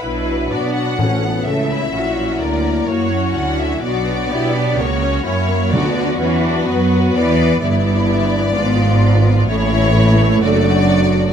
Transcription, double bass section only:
\new Staff \with { instrumentName = "Double bass section" } { \clef bass \time 4/4 \key b \minor \tempo 4 = 127 b,,4 b,4 a,,4 cis,4 | ais,,4 d,4 fis,4 d,4 | b,,4 b,4 cis,4 fis,4 | d,4 e,4 fis,4 e,4 |
\key d \major g,,2 gis,,2 | a,,2 fis,,2 | }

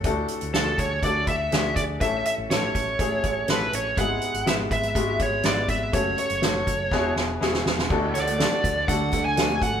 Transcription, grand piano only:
<<
  \new Staff \with { instrumentName = "Grand piano" } { \time 4/4 \key d \lydian \tempo 4 = 122 <a d' fis' a'>8 r8 <a d' fis' gis' a'>8 r8 <a d' fis' a'>8 r8 <a d' fis' gis'>8 r8 | <a cis' e' a'>8 r8 <a cis' e' a'>8 r8 <a cis' e' gis'>8 r8 <a cis' e' a'>8 r8 | <gis b e' gis'>8 r8 <gis b e' b'>8 r8 <gis b e' fis'>8 r8 <gis b e' b'>8 r8 | <a cis' fis' a'>8 r8 <a cis' fis' a'>8 r8 <b e' fis' gis'>8 r8 <b e' fis' gis'>8 r8 |
<a d' fis' a'>8 r8 <a d' fis' a'>8 r8 <a d' fis' a'>8 r8 <a d' fis' a'>8 r8 | }
  \new Staff \with { instrumentName = "Grand piano" } { \clef bass \time 4/4 \key d \lydian a,4. r2 r8 | <a, e>4. r2 r8 | gis,4. r2 r8 | cis4. r8 b,4. r8 |
a,4. r2 r8 | }
>>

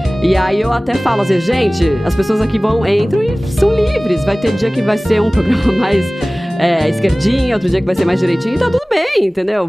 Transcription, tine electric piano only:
\new Staff \with { instrumentName = "Tine electric piano" } { \time 6/8 \key c \minor \tempo 4. = 68 <d g c' f' bes'>8 <d g c' f' g'>8 <d g c' f' bes'>4 <d g c' f' c''>8 <d g c' f' bes'>8 | <d g c' f' bes'>8 <d g c' f' aes'>8 <d aes c' f' c''>4 <d g c' f' c''>8 <d g c' f' bes'>8 | <d g c' f' bes'>8 <d g c' f' c''>8 <d g c' f' bes'>4 <d g c' f' g'>8 <d g c' f' bes'>8 | <d g c' f' a'>8 <d g c' f' a'>8 <d g c' f' g'>4 <d g c' f' g'>8 <d g c' f' a'>8 |
<d g c' f' bes'>8 <d g c' f' c''>8 <d g c' f' bes'>4 <d g c' f' c''>8 <d g c' f' bes'>8 | }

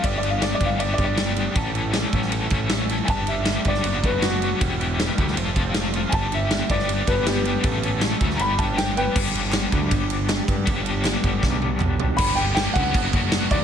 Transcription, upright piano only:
\new Staff \with { instrumentName = "Upright piano" } { \time 4/4 \key g \lydian \tempo 4 = 158 \tuplet 3/2 { d''8 d''8 f''8 d''8 d''8 f''8 d''8 d''8 d''8~ } d''4 | r1 | <aes'' a''>8 e''4 d''4 b'8 fis'4~ | fis'4 r2. |
<aes'' a''>8 e''4 d''4 b'8 <b g'>4~ | <b g'>4 r4 <bes'' b''>8 a''8 g''8 <b' g''>8 | r1 | r1 |
b''8 g''8 g''8 fis''2 d''8 | }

